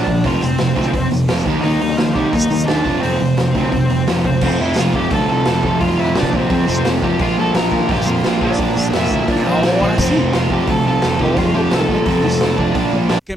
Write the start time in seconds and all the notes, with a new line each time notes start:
Already playing: D4 D5
0.06 A#1 A#2 F3, kick, open hi-hat
0.24 F1 F2 C3 F3 F4, kick, open hi-hat
0.42 F1 F2 C3 C4 C5, open hi-hat
0.58 F1 F2 C3, snare, open hi-hat
0.76 D2 F2 C3 F3, kick, open hi-hat
0.93 F1 F2 C3, kick, open hi-hat
1.11 F1 F2 C3, open hi-hat
1.28 F1 F2 C3 F3, snare, open hi-hat
1.46 D#2 D#3 A#3 D#4, kick, open hi-hat
1.62 D#2 D#3 A#3 D#4 D#5, open hi-hat
1.80 D#2 D#3 A#3, open hi-hat
1.97 D#2 D#3 F3 A#3 F4, snare, open hi-hat
2.14 C2 D#3 G3 A#3 D#4 G4, kick, open hi-hat
2.31 D#2 D#3 A#3 D#4 D#5, kick, open hi-hat
2.51 D#2 D#3 A#3, open hi-hat
2.65 D#2 D#3 A#3 D4 D#4 D5, snare, open hi-hat
2.85 F1 F2 C3 F3, kick, open hi-hat
2.99 F1 F2 C4 C5, open hi-hat
3.04 C3 F3
3.20 F1 F2 C3, open hi-hat
3.37 F1 F2 C3, snare, open hi-hat
3.55 D2 F2 C3 F3, kick, open hi-hat
3.72 F1 F2 C3, kick, open hi-hat
3.90 F1 F2 C3, open hi-hat
4.07 F1 F2 C3 F3, snare, open hi-hat
4.24 F1 F2 C3 C4 C5, kick, open hi-hat
4.41 F1 F2 C3 F3 C4 C5, kick, crash
4.58 F1 F2 C3 F3 E4 E5
4.76 F1 F2 C3 F3 F4 F5, snare, open hi-hat
4.94 F1 F2 C3 F3 G4 G5, kick
5.10 D2 F2 C3 F3 A4 A5, kick, open hi-hat
5.29 C2 F2 C3 F3 A4 A5
5.45 F1 F2 C3 F3, snare, open hi-hat
5.62 F2 C3 F3, kick
5.80 F1 F2 C3 F3 F4 F5, kick, open hi-hat
5.98 F1 F2 C3 F3 E4 E5
6.15 C2 F2 C3 F3 D4 D5, snare, open hi-hat
6.33 A#1 F2 C3 F3 C4 C5, kick
6.50 F2 C3 F3, kick, open hi-hat
6.67 F1 F2 C3 F3
6.84 F1 F2 C3 F3, snare, open hi-hat
7.02 F1 F2 C3 F3 G4 G5, kick
7.19 A#1 A#2 F3 A#3 F4 F5, kick, open hi-hat
7.38 A#1 A#2 F3 A#3 A4 A5
7.54 A#1 A#2 F3 A#3 A#4 A#5, snare, open hi-hat
7.72 A#1 A#2 F3 A#3, kick
7.89 G1 A#2 F3 A#3 G4 G5, kick, open hi-hat
8.07 F2 A#2 F3 A#3 F4 F5
8.24 A#1 A#2 F3 A#3, snare, open hi-hat
8.41 A#2 F3 A#3 D4 D5, kick
8.58 A#1 A#2 F3 A#3, kick, open hi-hat
8.75 A#1 A#2 F3 A#3
8.93 F1 A#2 F3 A#3 E4 E5, snare, open hi-hat
9.10 D2 A#2 F3 A#3, kick
9.28 A#2 F3 A#3 D4 D5, kick, open hi-hat
9.45 A#1 A#2 F3 A#3 C4 C5
9.62 A#1 A#2 F3 A#3, snare, open hi-hat
9.80 A#1 A#2 F3 A#3 C4 C5, kick
9.97 F1 F2 C3 F3 C4 C5, kick, crash
10.15 F1 F2 C3 F3
10.32 F1 F2 C3 F3 F4 F5, snare, open hi-hat
10.49 F1 F2 C3 F3 G4, kick
10.53 G5
10.66 D2 F2 C3 F3 A4, kick, open hi-hat
10.70 A5
10.84 C2 F2 C3 F3 A4
10.88 A5
11.01 F1 F2 C3 F3, snare, open hi-hat
11.19 F2 C3 F3 G4 G5, kick
11.35 F1 F2 C3 F3 F4 F5, kick, open hi-hat
11.54 F1 F2 C3 F3 G4 G5
11.71 C2 F2 C3 F3 A4 A5, snare, open hi-hat
11.88 A#1 F2 C3 F3, kick
12.06 F2 C3 F3, kick, open hi-hat
12.23 F1 F2 C3 F3
12.40 F1 F2 C3 F3, snare, open hi-hat
12.58 F1 F2 C3 F3 D4 D5, kick
12.75 A#1 A#2 F3 A#3, kick, open hi-hat
12.93 A#1 A#2 F3 A#3
13.09 A#1 A#2 F3 A#3 D4 D5, snare, open hi-hat